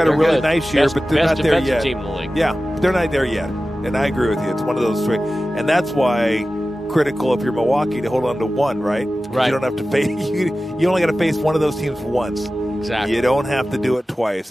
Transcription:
0.00 4.36 G#1 medium
0.00 4.37 D#2 medium
0.00 13.95 G#3 medium
0.00 13.95 D#4 medium
0.00 13.95 G#4 medium
0.00 4.39 G#5 medium
4.37 13.95 G#1 medium
4.37 13.95 D#2 medium
4.37 11.16 D#4 medium

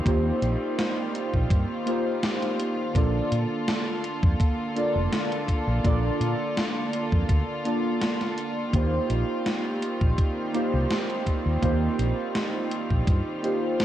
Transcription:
0.00 2.91 D#3 medium
0.00 2.91 G3 medium
0.00 0.05 A#3 medium
0.00 2.91 C4 medium
0.00 0.06 D#4 medium
0.00 0.06 F4 medium
0.00 13.85 F4 medium
0.00 0.07 G4 medium
0.00 0.08 C5 loud
0.05 0.30 D#2 loud
0.05 1.82 A#3 medium
0.05 1.83 D#4 medium
0.05 1.83 F4 medium
0.05 1.83 G4 medium
0.05 1.84 C5 loud
0.05 kick loud
0.05 closed hi-hat medium
0.42 0.55 A#1 medium
0.42 closed hi-hat medium
0.79 snare loud
0.79 closed hi-hat medium
1.15 closed hi-hat medium
1.34 1.45 A#1 medium
1.34 kick medium
1.50 1.63 G2 loud
1.50 kick loud
1.50 closed hi-hat medium
1.86 2.91 A#3 medium
1.86 2.91 D#4 medium
1.86 2.91 F4 medium
1.86 2.92 G4 medium
1.86 2.92 C5 medium
1.86 closed hi-hat medium
2.23 snare loud
2.23 closed hi-hat medium
2.42 snare soft
2.42 closed hi-hat soft
2.60 closed hi-hat medium
2.94 3.20 A#1 loud
2.94 8.70 D3 medium
2.94 4.71 A#3 medium
2.94 8.70 A#3 medium
2.94 4.72 D4 medium
2.94 4.72 F4 medium
2.94 8.70 A4 medium
2.94 4.73 A4 medium
2.94 4.73 D5 loud
2.94 kick loud
2.94 closed hi-hat medium
3.32 3.44 A#2 medium
3.32 closed hi-hat medium
3.68 snare loud
3.68 closed hi-hat medium
4.04 closed hi-hat medium
4.23 4.34 F2 medium
4.23 kick loud
4.40 kick loud
4.40 closed hi-hat medium
4.75 5.80 A#3 medium
4.75 5.80 D4 medium
4.75 5.81 F4 medium
4.75 5.81 A4 medium
4.75 5.81 D5 loud
4.75 closed hi-hat medium
4.96 5.06 F1 medium
5.13 snare loud
5.13 closed hi-hat medium
5.32 closed hi-hat soft
5.48 kick medium
5.48 closed hi-hat medium
5.68 5.79 A#1 medium
5.83 6.09 A#1 loud
5.83 7.61 A#3 loud
5.83 7.61 D4 medium
5.83 7.61 F4 medium
5.83 7.62 A4 medium
5.83 7.62 D5 loud
5.83 kick loud
5.83 closed hi-hat medium
6.21 6.33 A#2 medium
6.21 closed hi-hat medium
6.57 snare loud
6.57 closed hi-hat medium
6.93 closed hi-hat medium
7.12 7.23 F2 medium
7.12 kick medium
7.29 7.42 D2 medium
7.29 kick loud
7.29 closed hi-hat medium
7.64 8.69 A#3 medium
7.64 8.69 D4 medium
7.64 8.70 F4 medium
7.64 8.70 A4 medium
7.64 8.71 D5 loud
7.64 closed hi-hat medium
8.02 snare loud
8.02 closed hi-hat medium
8.21 snare soft
8.21 closed hi-hat soft
8.38 closed hi-hat medium
8.72 8.98 D#2 loud
8.72 13.85 D#3 medium
8.72 13.85 G3 medium
8.72 10.50 A#3 loud
8.72 13.85 C4 medium
8.72 10.50 D#4 medium
8.72 10.51 F4 medium
8.72 10.51 G4 medium
8.72 10.51 C5 loud
8.72 kick loud
8.72 closed hi-hat medium
9.10 9.22 A#1 medium
9.10 closed hi-hat medium
9.46 snare loud
9.46 closed hi-hat medium
9.82 closed hi-hat medium
10.01 10.12 A#1 medium
10.01 kick loud
10.18 kick loud
10.18 closed hi-hat medium
10.53 11.58 A#3 medium
10.53 11.59 D#4 medium
10.53 11.59 F4 medium
10.53 11.59 G4 medium
10.53 11.60 C5 loud
10.53 closed hi-hat medium
10.74 10.85 C2 medium
10.91 snare loud
10.91 closed hi-hat medium
11.10 closed hi-hat soft
11.26 kick medium
11.26 closed hi-hat medium
11.46 11.57 D#2 medium
11.61 11.87 D#2 loud
11.61 13.39 A#3 loud
11.61 13.39 D#4 medium
11.61 13.40 F4 medium
11.61 13.40 G4 medium
11.61 13.40 C5 loud
11.61 kick loud
11.61 closed hi-hat medium
11.99 12.12 A#1 medium
11.99 closed hi-hat medium
12.35 snare loud
12.35 closed hi-hat medium
12.71 closed hi-hat medium
12.90 13.01 A#1 medium
12.90 kick medium
13.07 13.20 G2 medium
13.07 kick loud
13.07 closed hi-hat medium
13.42 13.85 A#3 medium
13.42 13.85 D#4 medium
13.42 13.85 F4 medium
13.42 13.85 G4 medium
13.42 13.85 C5 loud
13.42 closed hi-hat medium
13.80 snare loud
13.80 closed hi-hat medium

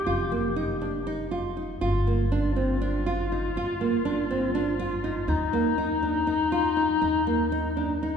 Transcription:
0.00 1.53 G4 loud
0.06 1.79 F1 medium
0.06 0.25 F4 medium
0.32 0.51 A#3 medium
0.56 0.75 D#4 medium
0.81 1.01 D4 medium
1.07 1.26 D#4 medium
1.31 1.51 F4 medium
1.57 1.76 D#4 medium
1.81 3.52 G1 medium
1.81 2.01 F4 medium
1.81 5.31 F4 loud
2.07 2.26 A#3 medium
2.32 2.51 D4 medium
2.56 2.75 C4 medium
2.81 3.00 D4 medium
3.06 3.25 F4 medium
3.32 3.50 D#4 medium
3.56 5.25 G1 medium
3.56 3.75 F4 medium
3.81 3.99 A#3 medium
4.05 4.24 D4 medium
4.30 4.49 C4 medium
4.55 4.73 D4 medium
4.79 4.98 F4 medium
5.04 5.23 D#4 medium
5.27 6.98 D#2 medium
5.27 5.47 D#4 medium
5.27 8.16 D#4 loud
5.53 5.72 A#3 medium
5.78 5.97 D#4 medium
6.02 6.21 D4 medium
6.27 6.46 D#4 medium
6.52 6.71 F4 medium
6.77 6.96 D#4 medium
7.01 8.16 D#2 medium
7.01 7.21 D#4 medium
7.27 7.46 A#3 medium
7.52 7.71 D#4 medium
7.77 7.96 D4 medium
8.03 8.16 D#4 medium

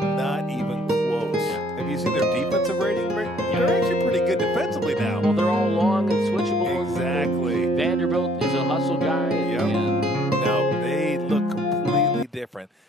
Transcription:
0.00 1.46 D#3 medium
0.00 0.59 G3 medium
0.00 1.50 A#3 soft
0.00 0.89 G4 medium
0.60 1.52 G3 medium
0.89 1.33 A#4 medium
1.20 1.46 D#4 soft
1.34 2.06 G#4 medium
1.49 3.24 F2 medium
1.80 2.37 F3 medium
2.06 2.21 C5 loud
2.22 2.51 D#5 loud
2.37 3.52 F3 medium
2.51 2.65 C#5 medium
2.65 3.37 C5 medium
2.81 3.10 A#4 medium
2.96 3.21 F4 soft
3.10 3.67 G#4 medium
3.25 4.38 F2 medium
3.38 3.81 C5 medium
3.54 4.10 F3 medium
3.68 4.39 A#4 medium
3.82 4.95 C5 loud
4.11 4.96 F3 medium
4.39 4.67 F2 medium
4.39 4.81 G#4 medium
4.68 4.96 G2 medium
4.82 5.94 A#4 medium
4.96 6.63 G#2 medium
4.96 5.22 G#3 soft
4.96 5.52 A#3 soft
5.23 5.79 G#3 medium
5.39 6.09 C5 medium
5.53 6.66 A#3 medium
5.80 6.62 G#3 medium
6.10 6.38 A#4 loud
6.38 8.12 F4 medium
6.66 8.42 F2 medium
6.95 7.53 F3 medium
7.24 7.82 C4 soft
7.54 8.41 F3 medium
7.84 8.39 C4 soft
8.14 8.39 F4 soft
8.41 9.00 C#3 medium
8.41 9.00 F3 soft
8.41 9.86 C4 soft
8.41 9.01 C#4 soft
8.41 9.28 G#4 medium
9.01 10.71 F3 medium
9.01 10.35 C#4 soft
9.31 9.58 G#4 medium
9.58 10.11 G#2 medium
9.58 9.73 G4 medium
9.74 10.01 F4 medium
9.87 10.12 C4 soft
10.02 10.30 G#4 medium
10.14 10.71 C#3 medium
10.32 11.01 C5 loud
10.45 11.86 G#4 medium
10.71 12.23 F3 medium
10.71 11.57 F4 soft
11.29 12.17 G#3 medium
11.57 11.87 F4 soft
11.85 12.23 C#3 medium
11.85 12.23 F4 medium
12.14 12.23 A#3 soft

